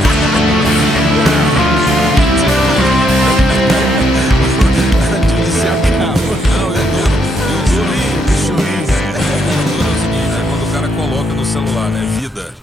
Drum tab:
CC |x---------------|----------------|----------------|----------------|
HH |----o---o---o---|o---o---o-------|o---o---o---o---|o---o---o-------|
SD |--------o----o--|--------o------o|--------o-------|--------o---o-oo|
FT |----------------|----------------|----------------|----------------|
BD |o-------------o-|------o-----o-o-|o-o---o---o---o-|--o---o---o-----|

CC |x---------------|
HH |----------------|
SD |o---------------|
FT |o---------------|
BD |----------------|